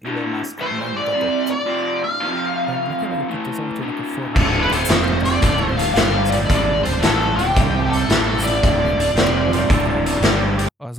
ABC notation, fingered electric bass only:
X:1
M:4/4
L:1/8
Q:"Swing" 1/4=112
K:Dm
V:1 name="Fingered electric bass" clef=bass
z8 | z8 | D,,, D,,, F,,,2 D,,,2 G,,,2 | ^G,,, D,,, A,,, D,,, C,,2 A,,,2 |
D,,, D,,, F,,,2 D,,,2 G,,,2 |]